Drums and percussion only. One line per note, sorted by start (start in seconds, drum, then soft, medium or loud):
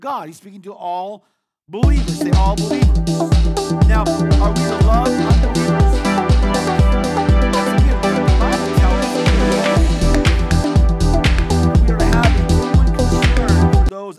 1.83 kick loud
1.83 closed hi-hat medium
1.95 snare soft
1.95 closed hi-hat soft
2.08 closed hi-hat medium
2.08 open hi-hat medium
2.21 closed hi-hat soft
2.33 kick medium
2.33 snare loud
2.33 closed hi-hat medium
2.46 closed hi-hat soft
2.57 closed hi-hat medium
2.57 open hi-hat medium
2.70 snare soft
2.70 closed hi-hat soft
2.82 kick loud
2.82 closed hi-hat medium
2.95 closed hi-hat soft
3.07 closed hi-hat medium
3.07 open hi-hat medium
3.20 closed hi-hat soft
3.32 kick medium
3.32 snare loud
3.32 closed hi-hat medium
3.45 closed hi-hat soft
3.57 closed hi-hat medium
3.57 open hi-hat medium
3.70 closed hi-hat soft
3.82 kick loud
3.82 closed hi-hat medium
3.95 closed hi-hat soft
4.05 closed hi-hat medium
4.05 open hi-hat loud
4.19 closed hi-hat soft
4.31 kick loud
4.31 snare loud
4.31 closed hi-hat medium
4.44 closed hi-hat soft
4.56 closed hi-hat medium
4.56 open hi-hat loud
4.69 snare soft
4.69 closed hi-hat soft
4.81 kick loud
4.81 closed hi-hat medium
4.94 closed hi-hat soft
5.06 closed hi-hat medium
5.06 open hi-hat medium
5.19 snare soft
5.19 closed hi-hat soft
5.30 kick loud
5.30 snare loud
5.30 closed hi-hat medium
5.43 closed hi-hat soft
5.55 closed hi-hat medium
5.55 open hi-hat loud
5.68 closed hi-hat soft
5.80 kick loud
5.80 closed hi-hat medium
5.93 snare soft
5.93 closed hi-hat soft
6.05 closed hi-hat medium
6.05 open hi-hat loud
6.18 closed hi-hat soft
6.29 kick loud
6.29 snare loud
6.29 closed hi-hat medium
6.43 closed hi-hat soft
6.54 closed hi-hat medium
6.54 open hi-hat loud
6.67 snare soft
6.67 closed hi-hat soft
6.79 kick loud
6.79 closed hi-hat medium
6.92 closed hi-hat soft
7.03 closed hi-hat medium
7.03 open hi-hat loud
7.17 snare soft
7.17 closed hi-hat soft
7.29 kick loud
7.29 closed hi-hat medium
7.42 closed hi-hat soft
7.53 snare loud
7.53 closed hi-hat medium
7.53 open hi-hat loud
7.67 closed hi-hat soft
7.78 kick loud
7.78 closed hi-hat medium
7.91 closed hi-hat soft
8.03 closed hi-hat medium
8.03 open hi-hat loud
8.16 closed hi-hat soft
8.27 kick loud
8.27 snare loud
8.27 closed hi-hat medium
8.41 closed hi-hat soft
8.52 closed hi-hat medium
8.52 open hi-hat loud
8.66 snare soft
8.66 closed hi-hat soft
8.77 kick loud
8.77 closed hi-hat medium
8.90 closed hi-hat soft
9.02 closed hi-hat medium
9.02 open hi-hat loud
9.15 snare soft
9.15 closed hi-hat soft
9.27 kick loud
9.27 snare loud
9.27 clap loud
9.27 closed hi-hat medium
9.40 closed hi-hat soft
9.52 closed hi-hat medium
9.52 open hi-hat loud
9.65 clap medium
9.65 closed hi-hat soft
9.76 kick loud
9.76 closed hi-hat medium
9.76 crash medium
9.89 snare soft
9.89 closed hi-hat soft
10.01 closed hi-hat medium
10.01 open hi-hat loud
10.14 finger snap medium
10.14 closed hi-hat soft
10.26 kick loud
10.26 snare loud
10.26 clap loud
10.26 closed hi-hat medium
10.39 closed hi-hat soft
10.51 finger snap medium
10.51 closed hi-hat medium
10.51 open hi-hat loud
10.64 snare soft
10.64 closed hi-hat soft
10.76 kick loud
10.76 closed hi-hat medium
10.89 closed hi-hat soft
11.00 closed hi-hat medium
11.00 open hi-hat loud
11.14 closed hi-hat soft
11.25 kick loud
11.25 snare loud
11.25 clap loud
11.25 closed hi-hat medium
11.38 finger snap medium
11.38 closed hi-hat soft
11.50 closed hi-hat medium
11.50 open hi-hat loud
11.63 closed hi-hat soft
11.75 kick loud
11.75 closed hi-hat medium
11.88 closed hi-hat soft
12.00 closed hi-hat medium
12.00 open hi-hat loud
12.13 finger snap medium
12.13 closed hi-hat soft
12.24 kick loud
12.24 snare loud
12.24 clap loud
12.24 closed hi-hat medium
12.38 closed hi-hat soft
12.49 closed hi-hat medium
12.49 open hi-hat loud
12.62 snare soft
12.62 closed hi-hat soft
12.74 kick loud
12.74 closed hi-hat medium
12.87 closed hi-hat soft
12.99 closed hi-hat medium
12.99 open hi-hat loud
13.12 snare soft
13.12 closed hi-hat soft
13.23 kick loud
13.23 snare loud
13.23 clap loud
13.23 closed hi-hat medium
13.37 finger snap medium
13.37 closed hi-hat soft
13.48 closed hi-hat medium
13.48 open hi-hat loud
13.61 closed hi-hat soft
13.73 kick loud
13.73 closed hi-hat medium